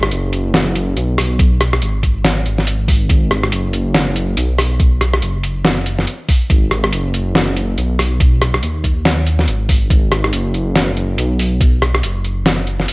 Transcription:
Already playing: G#1
0.03 cross-stick
0.11 F#1, closed hi-hat
0.33 closed hi-hat
0.54 snare, closed hi-hat
0.75 closed hi-hat
0.97 B1, closed hi-hat
1.18 cross-stick, open hi-hat
1.39 kick, closed hi-hat
1.61 cross-stick, closed hi-hat
1.73 cross-stick
1.82 G#1, closed hi-hat
2.03 kick, closed hi-hat
2.25 snare, closed hi-hat
2.46 G#1, closed hi-hat
2.58 snare
2.67 closed hi-hat
2.88 kick, open hi-hat
3.09 G#1, kick, closed hi-hat
3.31 cross-stick, closed hi-hat
3.43 cross-stick
3.52 F#1, closed hi-hat
3.73 closed hi-hat
3.95 snare, closed hi-hat
4.16 closed hi-hat
4.37 B1, closed hi-hat
4.58 cross-stick, open hi-hat
4.80 kick, closed hi-hat
5.01 cross-stick, closed hi-hat
5.14 cross-stick
5.22 F#1, closed hi-hat
5.44 closed hi-hat
5.65 snare, closed hi-hat
5.86 closed hi-hat
5.99 snare
6.07 closed hi-hat
6.29 kick, open hi-hat
6.50 G#1, kick, closed hi-hat
6.71 cross-stick, closed hi-hat
6.84 cross-stick
6.92 F#1, closed hi-hat
7.14 closed hi-hat
7.35 snare, closed hi-hat
7.57 closed hi-hat
7.78 B1, closed hi-hat
7.99 cross-stick, open hi-hat
8.20 kick, closed hi-hat
8.42 cross-stick, closed hi-hat
8.54 cross-stick
8.63 D#2, closed hi-hat
8.84 kick, closed hi-hat
9.05 snare, closed hi-hat
9.27 closed hi-hat
9.39 snare
9.48 G#1, closed hi-hat
9.69 kick, open hi-hat
9.90 G#1, kick, closed hi-hat
10.12 cross-stick, closed hi-hat
10.24 cross-stick
10.33 F#1, closed hi-hat
10.54 closed hi-hat
10.76 snare, closed hi-hat
10.97 closed hi-hat
11.18 B1, closed hi-hat
11.39 open hi-hat
11.61 kick, closed hi-hat
11.82 cross-stick, closed hi-hat
11.94 cross-stick
12.03 F#1, closed hi-hat
12.25 closed hi-hat
12.46 snare, closed hi-hat
12.67 closed hi-hat
12.80 snare
12.88 closed hi-hat

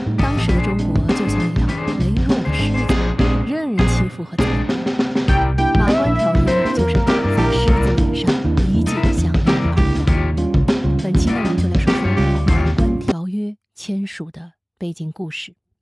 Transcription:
0.06 A2 G3 A3 D#4
0.18 G#1 G4 A4 D#5, kick, open hi-hat, high conga
0.36 A1 F3, snare, closed hi-hat
0.48 A#1 A#2 F3 D4 G#4 C5, kick, closed hi-hat, muted conga
0.79 G#3 C4 D4, closed hi-hat, muted conga
0.96 G#1 C4 D4, kick
1.08 D4 G#4 C5, muted fingered electric bass stroke, snare, closed hi-hat, high conga
1.25 G#1 G#3 C4 D4 G#4 C5
1.40 A#2 F3, closed hi-hat
1.56 A#1 G#3 C4 D4, kick, snare
1.68 D4 G#4 C5, closed hi-hat, muted conga
1.86 G#3 C4 D4, muted fingered electric bass stroke, snare, closed hi-hat
1.99 C2, closed hi-hat
2.16 A#2 F3, kick, snare
2.29 snare, closed hi-hat, high conga
2.45 D2 D4 G#4 C5
2.58 G#1 G#3 C4 D4, open hi-hat, high conga
2.74 A1 D4 G#4 C5, closed hi-hat
2.89 A#1 A#2 F3 D4 G#4 C5, kick, snare, crash
3.18 A#1 G#3 C4 D4 G#4 C5, kick, snare
3.78 A#1 A#2 F3 D4 G#4 C5, kick, snare
4.38 A#1 G#3 C4 D4 G#4 D5, kick, snare, crash
4.69 snare
4.86 snare
4.99 snare
5.16 snare
5.27 C2 C3 G3 E4 A#4 D5 G5, kick, closed hi-hat, muted conga
5.58 A#3 D4 E4 G5, closed hi-hat, muted conga
5.75 A#1 D4 E4, kick
5.87 E5, muted fingered electric bass stroke, snare, closed hi-hat, high conga
6.05 A#1 A#3 D4 E4
6.18 C3 G3, closed hi-hat
6.35 C2 A#3 D4 E4, kick, snare
6.46 E4 A#4 C5 E5, closed hi-hat, muted conga
6.65 A#3 D4 E4, muted fingered electric bass stroke, snare, closed hi-hat
6.77 E2 A#4, closed hi-hat
6.95 C3 G3, kick, snare
7.07 E4 G4 A#4 D5, snare, closed hi-hat, high conga
7.24 G2 E4 A#4 D5
7.37 A#1 A#3 D4 E4 G4 A#4, open hi-hat, high conga
7.54 B1
7.67 C2 C3 G3 E4 A#4 D5, kick, closed hi-hat, muted conga
7.85 snare
7.97 A#3 D4 E4, kick, closed hi-hat
8.14 D4 E4, muted fingered electric bass stroke
8.27 muted fingered electric bass stroke, snare, closed hi-hat, high conga
8.44 D#2 A#3 D4 E4
8.57 C3 G3, kick, snare, closed hi-hat
8.74 E2 A#3 D4 E4
8.86 C3 G3 E4 A#4 E5, closed hi-hat, muted conga
9.03 A#3 D4 E4, muted fingered electric bass stroke, kick, snare, closed hi-hat
9.18 E2 D4 E4, closed hi-hat
9.34 kick, snare
9.46 C3 G3 E4 G4 A#4 D5, snare, closed hi-hat, high conga
9.64 E2
9.77 C#2 A#3 D4 E4 G4, kick, open hi-hat, high conga
9.94 D2 D4 E4, snare, closed hi-hat
10.07 D#2 D#3 F4 G4 C#5, kick, closed hi-hat, muted conga
10.37 G3 C#4 F4, closed hi-hat, muted conga
10.54 C#2 C#4 F4, kick
10.68 snare, closed hi-hat, high conga
10.83 C#2 G3 C#4 F4
10.97 D#3, closed hi-hat
11.14 D#2 G3 C#4 F4, kick, snare
11.27 F4 G4 D#5, closed hi-hat, muted conga
11.44 G3 C#4 F4, muted fingered electric bass stroke, snare, closed hi-hat
11.57 F2, closed hi-hat
11.74 D#3, kick, snare
11.87 F4 G4 C#5, snare, closed hi-hat, high conga
12.04 G2 F4 G4 C#5
12.17 C#2 G3 C#4 F4 G4, open hi-hat, high conga
12.34 D2, closed hi-hat
12.47 D#2 D#3 F4 G4 C#5, kick, closed hi-hat, muted conga
12.66 snare
12.78 G3 C#4 F4, kick, closed hi-hat
12.94 C#4 F4, muted fingered electric bass stroke
13.07 muted fingered electric bass stroke, snare, high conga

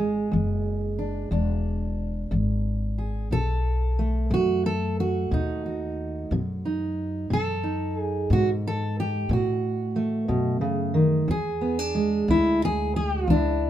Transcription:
Already playing: G#1 G#3 G#4
0.32 F#1 E2
0.99 D4
1.31 E1 E2 D4
2.31 G#1 E2
2.98 G#4
3.31 B1 B2 A4
3.99 A3
4.31 F#2 B2 F#4
4.66 A4
5.00 F#4
5.31 D#2 B2 D#4
5.66 F#4
6.31 F#2 B2
6.65 D#4
7.30 F#2 B2 A4
7.63 D#4
7.99 G#4
8.30 G#2 B2 F#4
8.67 A4
9.00 G4
9.29 A2 B2 F#4
9.96 A3
10.28 F#2 B2
10.61 C#3
10.94 D#3
11.28 E2 G#4
11.61 B3
11.79 D4
11.95 G#3
12.28 D2 E2 E4
12.65 G#4
12.96 G4
13.15 F#4
13.27 C#2 E2 D4 F4
13.40 E4

